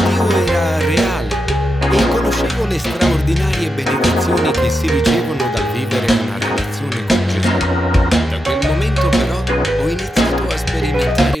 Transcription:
Already playing: F#2 A#3 C4 D#4 F#4 G#4
0.30 A#4, ride
0.46 F2 C5, kick, ride
0.81 A#4, ride
0.97 A#1, kick, snare, hi-hat pedal, ride
1.31 G#4, ride
1.48 C#2 G#4, kick, ride
1.81 B3 C#4 D#4 F4 G#4, ride
1.98 A#1, kick, snare, hi-hat pedal, ride
2.33 ride
2.50 B1, kick, ride
2.84 B1, snare, ride
3.01 C#2, kick, snare, hi-hat pedal, ride
3.36 ride
3.52 G#2, kick, ride
3.85 G#2 A#3 C4 D#4 F#4 G#4, ride
4.04 F2, kick, snare, hi-hat pedal, ride
4.36 F2 A#4, ride
4.54 D#2 C5, kick, ride
4.88 A#4, ride
5.06 A#2, kick, snare, hi-hat pedal, ride
5.38 A#2 G#4, ride
5.57 G#2 G#4, kick, ride
5.91 snare, ride
6.08 A#2, kick, snare, hi-hat pedal, ride
6.41 A#2 A#3 C4 D#4 F#4 G#4, ride
6.58 G#2, kick, ride
6.92 ride
7.10 F#2, kick, snare, hi-hat pedal, ride
7.27 snare
7.43 B3 C#4 D#4 F4 A#4, snare, ride
7.61 F2, kick, ride
7.94 kick, ride
8.11 D#2, kick, snare, hi-hat pedal, ride
8.45 D#2 C#5, ride
8.62 C#2 D#5, kick, ride
8.96 C#5, ride
9.12 B1, kick, snare, hi-hat pedal, ride
9.47 B3 C#4 D#4 F4 G#4 B4, ride
9.65 G#1 B4, kick, ride
9.99 G#1, ride
10.16 A#1 B3 C#4 D#4 F4 G#4, kick, snare, hi-hat pedal, ride
10.50 ride
10.67 B1, kick, ride
10.82 G#4
10.94 B4
11.01 ride
11.07 D#5
11.18 C#2 F5, kick, snare, hi-hat pedal, ride

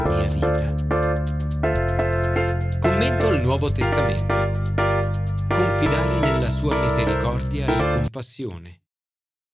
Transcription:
0.05 D2 F4 A4 C5 D5, shaker
0.19 shaker
0.30 shaker
0.42 F4 A4 C5 D5, shaker
0.54 shaker
0.67 shaker
0.78 shaker
0.91 F4 A4 C5 D5, shaker
1.03 shaker
1.16 shaker
1.27 shaker
1.40 shaker
1.51 shaker
1.63 F4 A4 C5 E5, shaker
1.75 F1, shaker
1.88 shaker
1.99 F4 A4 C5 E5, shaker
2.12 shaker
2.24 shaker
2.36 F4 A4 C5 F5, shaker
2.48 shaker
2.61 shaker
2.72 shaker
2.84 F4 A4 C5 E5, shaker
2.96 shaker
3.09 shaker
3.20 F4 A4 C5 D5, shaker
3.33 shaker
3.45 shaker
3.58 shaker
3.68 G1, shaker
3.81 F4 G4 A#4 F5, shaker
3.92 F4 G4 A#4 D5, shaker
4.06 shaker
4.17 shaker
4.29 F4 G4 A#4 D5, shaker
4.41 shaker
4.54 shaker
4.66 shaker
4.78 F4 G4 A#4 D5, shaker
4.90 shaker
5.03 shaker
5.14 shaker
5.27 shaker
5.38 shaker
5.51 F4 G4 A#4 D5, shaker
5.62 shaker
5.75 shaker
5.86 C2 E4 A4 A#4 D5, shaker
5.99 shaker
6.11 shaker
6.23 E4 A4 A#4 E5, shaker
6.35 shaker
6.48 shaker
6.59 shaker
6.71 E4 A4 A#4 D5, shaker
6.83 shaker
6.96 shaker
7.07 E4 A4 A#4 C5, shaker
7.20 shaker
7.32 shaker
7.45 shaker
7.56 shaker
7.68 E4 A4 A#4 G5, shaker
7.79 D2 F4 A4 C5 D5, shaker
7.93 shaker
8.04 shaker

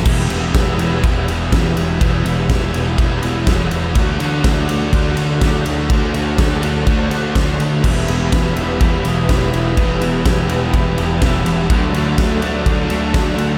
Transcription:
0.05 E1 E2 B2 E3 G3 B3 E4 G4 B4 E5 B5, kick, crash
0.29 E1 E3 G3 B3 E4, ride
0.34 B2
0.54 E1 E2 B2 E3 G3 B3 E4, kick, snare, ride
0.78 B2 E3 B3 E4, ride
0.82 G3
1.03 E1 E2 B2 E3 G3 B3 E4, kick, ride
1.27 E1 B2 E3 B3 E4, ride
1.31 G3
1.51 E1 E2 B2 E3 G3 B3 E4, kick, snare, ride
1.76 E1, ride
2.00 E1 E2 B2 E3 G3 B3 E4, kick, ride
2.24 E1 B2 E3 G3 B3 E4, ride
2.49 E1 E2 B2 E3 G3 B3 E4, kick, snare, ride
2.73 B2 E3 G3 B3 E4, ride
2.97 E1 E2 B2 E3 G3 B3 E4, kick, ride
3.22 E1 B2 E3 G3 B3 E4, ride
3.46 E1 E2 B2 E3 G3 B3 E4, kick, snare, ride
3.50 E3
3.71 E1, ride
3.95 D2 D3 A3 D4 F#4 A4 D5 A5, kick, ride
4.20 D2 A3 D4 F#4, ride
4.43 D2 D3 A3 D4 F#4, kick, snare, ride
4.68 A3 D4 F#4, ride
4.91 D2 D3 A3 D4 F#4, kick, ride
5.16 D2 A3 D4 F#4, ride
5.40 D2 D3 A3 D4 F#4, kick, snare, ride
5.66 D2, ride
5.89 D2 D3 A3 D4 F#4 C5, kick, ride
6.14 D2 A3 D4 F#4, ride
6.38 D2 D3 A3 D4 F#4, kick, snare, ride
6.62 A3 D4 F#4, ride
6.87 D2 D3 A3 D4 F#4, kick, ride
7.11 D2 A3 D4 F#4, ride
7.35 D2 D3 A3 D4 F#4, kick, snare, ride
7.47 snare
7.59 D2, ride
7.84 E1 E2 B2 E3 G3 B3 E4 G4 B4 E5 B5, kick, crash
8.07 E1 B2 E3 B3 E4, ride
8.11 G3
8.31 E1 E2 B2 E3 G3 B3 E4, kick, snare, ride
8.56 B2 E3 G3 B3 E4, ride
8.80 E1 E2 B2 E3 G3 B3 E4, kick, ride
9.04 E1 B2 E3 B3 E4 G4, ride
9.08 G3
9.28 E1 E2 B2 E3 G3 B3 E4, kick, snare, ride
9.42 snare
9.54 E1 E3, ride
9.77 E1 E2 B2 E3 G3 B3 E4 A5, kick, ride
10.01 E1 B2 E3 G3 B3 E4, ride
10.24 E1 E2 B2 E3 G3 B3 E4, kick, snare, ride
10.29 E3
10.49 E3 G3 B3 E4, ride
10.53 B2
10.73 E1 E2 B2 E3 G3 B3 E4, kick, ride
10.77 E3
10.98 E1 B2 E3 G3 B3 E4 G4, ride
11.22 E1 E2 B2 E3 G3 B3 E4, kick, snare, ride
11.34 snare
11.46 E1 E3, ride
11.70 D2 D3 F#3 A3 D4 F#4 A4 D5, kick, ride
11.93 D2 A3 D4, ride
11.98 F#3
12.18 D2 D3 F#3 A3 D4, kick, snare, ride
12.42 F#3 A3 D4, ride
12.66 D2 D3 F#3 A3 D4, kick, ride
12.90 D2 F#3 A3 D4 A4, ride
13.14 D2 D3 F#3 A3 D4, kick, snare, ride
13.37 D2 F#3, ride

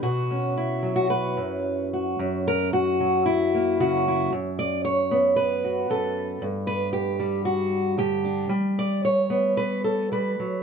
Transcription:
0.03 B2 F#4
0.31 C#4
0.57 E4
0.83 F#3
0.96 F#4
1.10 B4
1.37 F#2
1.93 F#4
2.19 F#2
2.48 A#4
2.73 F#4
3.00 F#3
3.26 E4
3.54 A#3
3.80 C#3 F#4
4.08 E4
4.33 F#2
4.59 D5
4.85 C#5
5.11 B3
5.36 B4
5.64 F#4
5.90 F#2 A4
6.42 G2
6.67 B4
6.93 G4
7.20 G3
7.45 F#4
7.98 D3 G4
8.25 D4
8.49 G3
8.79 D5
9.05 C#5
9.30 B3
9.57 B4
9.84 A4
10.12 G3 B4
10.40 F#3

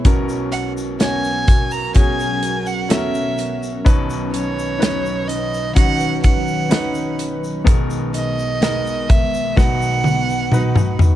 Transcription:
Already playing: B2
0.05 B1 B2 F#3 B3 C#4 F#4 A#4, kick, closed hi-hat, shaker
0.29 shaker
0.52 F#4 A#4 F#5, closed hi-hat, shaker
0.56 C#4
0.77 shaker
0.99 B3 C#4 F#4 A#4 C#5 G#5, snare, closed hi-hat, shaker
1.24 shaker
1.48 C#4 F#4 A#4, kick, closed hi-hat, shaker
1.71 A#5, shaker
1.94 B3 C#4 F#4 G#4 G#5, kick, closed hi-hat, shaker
1.99 A#4
2.19 shaker
2.43 C#4 F#4 A#4, closed hi-hat, shaker
2.66 F#5, shaker
2.89 B3 C#4 F#4 A4 A#4 E5, snare, closed hi-hat, shaker
2.97 A#4
3.15 shaker
3.38 closed hi-hat, shaker
3.63 shaker
3.84 B1 B2 D#3 F#3 C#4 D#4 B4, kick, closed hi-hat, shaker
4.10 shaker
4.32 F#3 C#4 D#4 B4 C#5, closed hi-hat, shaker
4.59 shaker
4.78 B2 D#3 F#3 C#4 D#4 B4, closed hi-hat, shaker
4.83 snare
5.05 shaker
5.27 F#3 C#4 D#4 B4 D#5, closed hi-hat, shaker
5.54 shaker
5.75 F#3 C#4 D#4 F#4 B4 F#5, kick, closed hi-hat, shaker
6.00 shaker
6.23 F#3 C#4 D#4 B4 F#5, kick, closed hi-hat, shaker
6.47 shaker
6.69 B2 D#3 F#3 C#4 D#4 B4, snare, closed hi-hat, shaker
6.94 shaker
7.19 closed hi-hat, shaker
7.44 shaker
7.64 B1 B2 D#3 G#3 B3 D#4 G#4 A#4, kick, closed hi-hat, shaker
7.69 A#4
7.90 shaker
8.14 G#3 B3 D#4 A#4 D#5, closed hi-hat, shaker
8.39 shaker
8.61 B2 D#3 G#3 B3 D#4 G#4 A#4, snare, closed hi-hat, shaker
8.87 shaker
9.09 G#3 B3 A#4 E5, kick, closed hi-hat, shaker
9.34 shaker
9.56 B1 B2 F#3 B3 D#4 F#4 B4 F#5, kick, snare, shaker
9.82 shaker
10.04 F#3 B3 D#4 B4, high tom, shaker
10.30 shaker
10.52 B2 D#3 F#3 B3 D#4 F#4 B4, mid tom, shaker
10.76 mid tom, shaker
10.99 floor tom, shaker

